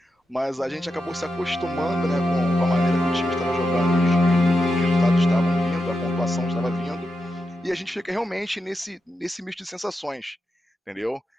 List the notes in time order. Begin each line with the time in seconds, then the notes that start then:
0.53 F2 F3 F4 F5
0.89 G4
1.33 C4
2.51 G#4